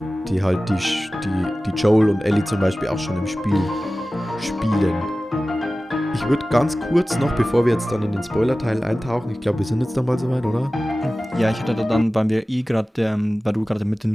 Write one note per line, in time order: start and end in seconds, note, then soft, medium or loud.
0.00 0.19 D#2 medium
0.00 0.19 D#3 medium
0.00 0.49 G5 medium
0.00 0.50 D#6 medium
0.00 0.49 G6 loud
0.24 0.40 D#3 soft
0.24 0.40 A#3 soft
0.24 0.41 D#4 soft
0.54 0.79 A#1 medium
0.54 0.79 A#2 medium
0.54 0.69 D#5 medium
0.54 0.69 D#6 medium
0.70 0.83 F5 medium
0.70 0.83 F6 medium
0.83 1.00 D#3 soft
0.83 1.00 A#3 soft
0.83 1.00 D#4 medium
0.83 1.11 G5 medium
0.83 1.07 G6 medium
1.12 1.38 G#1 medium
1.12 1.38 G#2 medium
1.12 1.41 G#5 medium
1.12 1.41 D#6 medium
1.12 1.36 G#6 medium
1.43 1.60 D#3 soft
1.43 1.60 C4 medium
1.43 1.60 D#4 medium
1.43 1.99 F5 medium
1.43 1.99 C6 medium
1.43 1.91 F6 medium
1.72 1.98 D#2 medium
1.72 1.98 D#3 medium
2.01 2.18 D#3 soft
2.01 2.18 C4 soft
2.01 2.19 D#4 soft
2.01 2.30 G5 medium
2.01 2.30 G6 medium
2.31 2.57 G#1 medium
2.31 2.57 G#2 medium
2.31 2.47 F5 medium
2.31 2.48 F6 loud
2.48 2.62 D#5 medium
2.48 2.62 D#6 medium
2.61 2.78 D#3 soft
2.61 2.78 C4 soft
2.61 2.78 D#4 medium
2.61 2.77 F5 medium
2.61 2.78 F6 medium
2.77 3.06 D#5 medium
2.77 3.02 D#6 medium
2.91 3.17 D#2 medium
2.91 3.17 D#3 medium
3.07 3.36 C#5 medium
3.07 3.36 C#6 medium
3.21 3.38 D#3 medium
3.21 3.38 C4 medium
3.21 3.38 D#4 medium
3.37 3.51 C5 medium
3.37 3.51 C6 medium
3.51 3.77 D#2 medium
3.51 3.77 D#3 medium
3.51 3.67 A#4 medium
3.51 3.68 A#5 medium
3.69 3.82 C5 medium
3.69 3.82 C6 medium
3.82 3.99 G3 medium
3.82 3.99 C#4 soft
3.82 4.00 D#4 medium
3.82 3.98 C#5 medium
3.82 3.98 C#6 medium
3.98 4.27 C5 medium
3.98 4.26 C6 medium
4.12 4.37 A#1 medium
4.12 4.37 A#2 medium
4.29 4.57 A#4 medium
4.29 4.52 A#5 medium
4.43 4.59 G3 medium
4.43 4.59 C#4 medium
4.43 4.59 D#4 medium
4.58 4.72 C#5 medium
4.58 4.72 C#6 medium
4.72 4.97 G#1 loud
4.72 4.97 G#2 medium
4.72 5.00 C5 medium
4.72 5.00 G#5 medium
4.72 4.96 C6 loud
5.01 5.18 G#3 medium
5.01 5.18 C4 medium
5.01 5.19 D#4 medium
5.01 5.30 C5 medium
5.01 5.30 C6 loud
5.31 5.57 D#2 medium
5.31 5.57 D#3 medium
5.31 5.47 D#5 medium
5.31 5.48 D#6 loud
5.48 5.61 F5 medium
5.48 5.61 F6 medium
5.61 5.78 G#3 medium
5.61 5.79 C4 medium
5.61 5.79 D#4 medium
5.61 5.90 G5 medium
5.61 5.90 G6 loud
5.90 6.16 G#1 medium
5.90 6.16 G#2 loud
5.90 6.19 G#5 medium
5.90 6.19 D#6 medium
5.90 6.15 G#6 loud
6.20 6.38 G#3 medium
6.20 6.38 C4 medium
6.20 6.38 D#4 medium
6.20 6.77 F5 medium
6.20 6.77 C6 medium
6.20 6.78 F6 medium
6.50 6.76 D#2 medium
6.50 6.76 D#3 medium
6.81 6.98 G#3 soft
6.81 6.98 C4 soft
6.81 6.98 D#4 medium
6.81 7.09 G5 medium
6.81 7.05 G6 medium
7.10 7.36 A#1 medium
7.10 7.36 A#2 medium
7.10 7.26 F5 medium
7.10 7.27 F6 loud
7.27 7.41 D#5 medium
7.27 7.41 D#6 medium
7.39 7.57 G3 soft
7.39 7.57 A#3 medium
7.39 7.58 D#4 medium
7.39 7.56 D5 medium
7.39 7.56 D6 medium
7.56 7.85 C5 medium
7.56 7.85 C6 medium
7.71 7.97 A#1 medium
7.71 7.97 A#2 medium
7.87 8.16 D5 medium
7.87 8.11 D6 medium
8.01 8.18 F3 soft
8.01 8.18 A#3 soft
8.01 8.19 F4 soft
8.16 8.31 F5 medium
8.16 8.31 F6 medium
8.30 8.57 D#2 medium
8.30 8.57 D#3 medium
8.30 10.09 D#5 medium
8.30 10.09 A#5 medium
8.30 10.08 D#6 medium
8.60 8.77 G3 soft
8.60 8.78 A#3 soft
8.60 8.78 D#4 soft
8.90 9.17 A#1 medium
8.90 9.17 A#2 medium
9.22 9.38 G3 soft
9.22 9.39 A#3 soft
9.22 9.39 D#4 soft
9.52 9.78 D#2 medium
9.52 9.78 D#3 medium
9.83 10.00 G3 soft
9.83 10.00 A#3 soft
9.83 10.00 D#4 soft
10.13 10.38 A#1 medium
10.13 10.39 A#2 medium
10.43 10.60 G3 soft
10.43 10.61 A#3 soft
10.43 10.61 D#4 soft
10.43 10.67 A#5 medium
10.73 10.99 D#2 medium
10.73 10.99 D#3 loud
10.73 10.89 G5 loud
10.89 11.03 F5 medium
11.02 11.19 G3 medium
11.02 11.20 A#3 medium
11.02 11.20 D#4 medium
11.02 11.19 D#5 medium
11.19 11.43 F5 medium
11.32 11.58 A#1 medium
11.32 11.58 A#2 medium
11.48 11.77 G5 medium
11.62 11.79 G3 medium
11.62 11.79 A#3 medium
11.62 11.79 D#4 medium
11.79 11.93 D#5 medium
11.92 12.02 D#2 medium
11.92 12.02 D#3 medium
11.92 12.02 F5 loud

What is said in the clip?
Die halt die, die, die Joel und Ellie zum Beispiel auch schon im Spiel spielen. Ich würde ganz kurz noch, bevor wir jetzt dann in den Spoiler-Teil eintauchen, ich glaube, wir sind jetzt dann mal soweit, oder? Ja, ich hatte da dann, weil wir eh gerade, ähm, weil du gerade mit dem